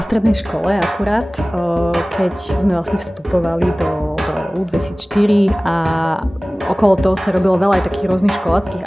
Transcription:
0.09 djembe tone
0.26 bombo low, cowbell, djembe slap, high conga, low conga, djembe bass
0.45 djembe slap, high conga
0.64 bombo rim, cowbell, djembe tone
0.82 cowbell, djembe slap, high conga
1.01 bombo low
1.19 bombo rim, cowbell, djembe slap, high conga, djembe tone
1.38 bombo rim, djembe slap, high conga, low conga, djembe bass
1.57 cowbell
1.76 bombo low, djembe tone
1.94 cowbell, djembe slap, high conga
2.13 bombo rim, cowbell, djembe slap
2.31 djembe tone
2.49 bombo low, cowbell, djembe slap, djembe tone, high conga, low conga, djembe bass
2.70 djembe slap
2.86 bombo rim, cowbell, djembe slap, djembe tone
2.88 djembe tone, high conga
3.07 cowbell, djembe slap, high conga
3.25 bombo low, djembe slap, djembe tone, high conga
3.44 cowbell, djembe slap, high conga, djembe tone
3.62 bombo rim, djembe tone, high conga, low conga, djembe bass
3.80 cowbell, djembe slap, djembe tone
3.99 bombo low, high conga, djembe bass
4.18 cowbell, djembe slap, high conga, djembe bass
4.37 bombo rim, cowbell, djembe slap
4.55 bombo rim, djembe slap
4.74 bombo low, cowbell, high conga, djembe tone, low conga, djembe bass
5.11 djembe slap, high conga
5.29 bombo rim, cowbell, high conga
5.48 bombo low, djembe tone, djembe bass
5.66 cowbell, djembe tone
5.85 djembe slap, high conga, low conga
6.04 cowbell, high conga
6.23 bombo low, high conga, djembe bass
6.42 bombo rim, cowbell, high conga
6.61 cowbell, djembe slap
6.79 djembe tone
6.98 bombo low, cowbell, high conga, low conga, djembe bass
7.17 djembe slap
7.36 cowbell, djembe slap, djembe tone, high conga
7.54 bombo rim, cowbell, high conga
7.73 bombo low, djembe slap, djembe bass
7.91 cowbell, djembe tone
8.11 djembe slap, high conga, low conga
8.29 cowbell, djembe slap
8.47 bombo low, djembe tone, high conga, djembe bass
8.67 bombo rim, cowbell, high conga

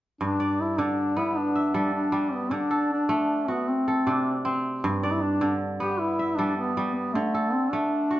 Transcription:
0.21 G2 D4
0.40 D5
0.61 E4
0.78 D3 D4
1.17 B3 E4
1.36 D4
1.56 E5
1.74 G3 D4 A4
1.94 D4
2.12 G3
2.34 B3
2.51 D3 D4
2.71 A4
2.92 D4
3.09 A3
3.48 B3 F#4
3.68 C4
3.88 A4
4.07 C3 D4
4.45 C4
4.84 G2
5.03 D4 D5
5.12 E4
5.23 D4
5.41 D3
5.80 B3 G4
5.99 E4
6.19 E5
6.37 G3 D4 A4
6.57 B3
6.77 G3
6.94 B3
7.13 D3 A3
7.34 A4
7.52 C4
7.71 A3 D4
8.11 F#4

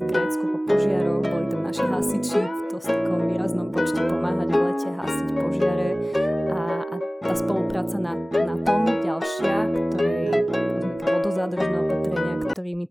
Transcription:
Already playing: D#2 D#4 F#4 B4 D#5
0.13 D#4 F#4 G#4 B4
0.46 D#4 F#4 B4
0.67 C#2 C#4 E4 G#4 B4 D#5
1.00 C#4 E4 G#4 B4
1.23 E4 C#5
1.54 G#1 C#4 E4 B4
1.75 G#1 B3 C#4 E4 G#4 B4
2.09 C#4 E4 B4
2.29 C#4 E4 G#4 B4
2.33 E4 B4
2.63 C#4 E4 B4
2.84 A#1 C#4 E4 G#4 A#4
2.89 C#5
3.19 C#4 E4 G#4 A#4
3.73 E2 C#4 D#4 E4 A#4
3.78 B4
3.93 E2 C#4 E4 G#4 A#4
3.97 C#5
4.27 C#4 E4 A#4
4.49 C#4 E4 G#4 A#4
4.53 G#4
4.82 C#4 E4 A#4
5.02 D#2 C#4 D#4 G#4 A#4 C#5
5.07 C#4 A#4
5.36 D#4 G#4 A#4 C#5
5.59 G#4 C#5
5.91 A#1 D#4 G#4 C#5
6.12 D#2 D#4 G4 A#4 C#5 D#5
6.46 D#4 G4 C#5
6.67 D#4 G4 A#4 C#5
7.01 D#4 G4 C#5
7.21 A#1 C#4 E4 G#4 A#4 C#5
7.56 C#4 E4 G#4 A#4
8.09 E2 C#4 E4 A#4
8.31 E2 C#4 E4 G#4 A#4 E5
8.65 C#4 E4 A#4 B4 G#5
8.85 C#4 E4 G#4 A#4 C#5
9.19 C#4 E4 F#4 A#4 D#5
9.39 E2 C#4 E4 G#4 B4
9.44 C#5
9.74 C#4 E4 G#4 B4
9.95 G#4 D#5
9.99 G#4
10.27 B1 C#4 E4 G#4 B4
10.33 G#4 E5
10.48 B1 C#4 E4 G#4 B4
10.53 E4 C#5
10.82 C#4 E4 B4
11.02 C#4 E4 G#4 B4
11.07 E4 C#5
11.35 C#4 E4 B4
11.56 D#2 D#4 G4 A#4 C#5
11.60 G4 D#5
11.89 D#4 G4 A#4 C#5
12.13 D#4 B4
12.45 A#1 C#4 D#4 G4 C#5
12.49 A#4

